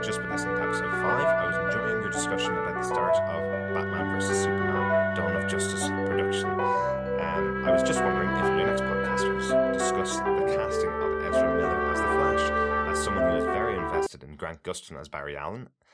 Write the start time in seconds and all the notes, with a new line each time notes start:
Already playing: B1 D4
0.00 A4
0.31 D4 F#5
0.46 B4
0.61 A4
0.92 F#4
1.07 B4 A5
1.22 E5
1.52 B4
1.68 D5
1.84 A4
2.14 D4 F#5
2.30 B4
2.45 A4
2.75 F#4
2.91 B4 A5
3.06 G2 F#4 E5
3.37 B4
3.53 D5
3.68 G4
3.98 D4 F#5
4.14 B4
4.29 G4
4.60 F#4
4.74 B4 G5
4.89 E5
5.20 B4
5.36 D5
5.52 G4
5.81 D4 F#5
5.97 B4
6.12 G4
6.44 F#4
6.59 B4 G5
6.74 C2 E4 D5
7.06 B4
7.20 B4
7.36 G4
7.66 C4 E5
7.82 B4
7.96 F#4
8.27 E4
8.42 G4 F#5
8.58 D5
8.89 B4
9.04 B4
9.19 G4
9.49 C4 E5
9.65 B4
9.80 F#4
10.10 E4
10.25 G4 F#5
10.41 D2 G4 D5
10.71 A4
10.87 A4
11.02 G4
11.32 C4 E5
11.48 A4
11.63 F#4
11.94 E4
12.09 G4 F#5
12.25 D5
12.55 A4
12.71 A4
12.86 G4
13.17 C4 E5
13.32 A4
13.47 F#4
13.77 E4
13.93 G4 F#5